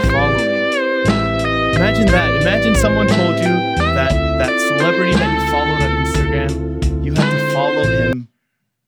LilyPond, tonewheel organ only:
\new Staff \with { instrumentName = "Tonewheel organ" } { \time 12/8 \key a \minor \tempo 4. = 59 <c' e' g' b'>1. | <c' e' f' a'>1. | }